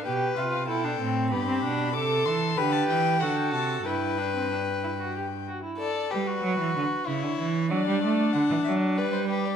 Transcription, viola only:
X:1
M:3/4
L:1/16
Q:1/4=94
K:Gmix
V:1 name="Viola"
G2 F2 E D C2 B, C D2 | [K:G] A4 G4 F4 | E2 D C D2 E F G2 F E | z12 |
z12 |]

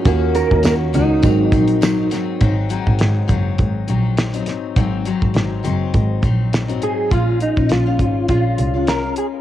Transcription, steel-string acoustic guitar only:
X:1
M:4/4
L:1/16
Q:"Swing 16ths" 1/4=102
K:Abmix
V:1 name="Steel-string acoustic guitar"
[E,B,DG]4 [E,B,DG]2 [E,B,DG]2 [A,,G,CE]2 [A,,G,CE]2 [A,,G,CE]2 [A,,G,CE]2 | [A,,G,CE]2 [A,,G,CE]4 [A,,G,CE]4 [A,,G,CE]3 [A,,G,CE]3 | [A,,G,CE]2 [A,,G,CE]4 [A,,G,CE]4 [A,,G,CE]3 [A,,G,CE]3 | [B,,A,DF]3 [A,DF]2 [B,,A,DF]3 [B,,A,DF]3 [A,DF]2 [A,DF]3 |]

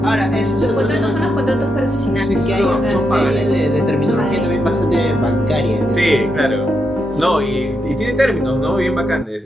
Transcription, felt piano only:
X:1
M:4/4
L:1/8
Q:1/4=104
K:Ab
V:1 name="Felt piano"
D G, B, D G, B, D G, | B, C G, B, C G, B, C | G, B, C G, B, G, C E | G, A, C G, A, C G, A, |]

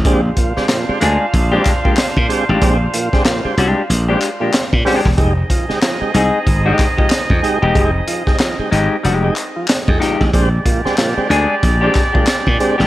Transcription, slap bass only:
X:1
M:4/4
L:1/16
Q:"Swing 16ths" 1/4=93
K:Bbmix
V:1 name="Slap bass" clef=bass
B,,,2 z4 D,, z B,,,2 z3 B,, z =A,,, | B,,,2 z4 C,, z B,,,2 z3 B,, z =E,,, | F,,,2 z4 C,, z A,,,2 z3 F,, z =E,,, | F,,,2 z4 A,,, z F,,,2 z3 F,, z =A,,, |
B,,,2 z4 D,, z B,,,2 z3 B,, z =A,,, |]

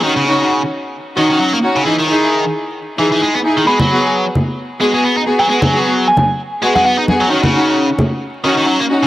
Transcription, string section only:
X:1
M:4/4
L:1/8
Q:"Swing 16ths" 1/4=132
K:G#m
V:1 name="String section"
[CDF] [CDF] z3 [CDF] z [CDF] | [DEG] [DEG] z3 [DEG] z [DEG] | [B,FG] [B,FG] z3 [B,FG] z [B,FG] | [B,FG] [B,FG] z3 [B,FG] z [B,FG] |
[CDF] [CDF] z3 [CDF] z [CDF] |]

